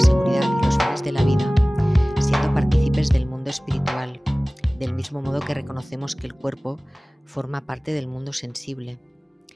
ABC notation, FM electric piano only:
X:1
M:4/4
L:1/16
Q:"Swing 16ths" 1/4=78
K:F#
V:1 name="FM electric piano"
[C,F,G,B,F] [C,F,G,B,E]4- [C,F,G,B,E] [C,F,G,B,F]4- [C,F,G,B,F] z2 [C,F,G,B,F] [C,F,G,B,A] z | z8 z3 [D,G,A,CF]2 [=E,F,A,CF]2 [E,F,A,CF]- | [=E,F,A,CF] [E,F,A,C=E]4- [E,F,A,CE] [E,F,A,CF]4- [E,F,A,CF] [E,F,A,CG]4- [E,F,A,CG] |]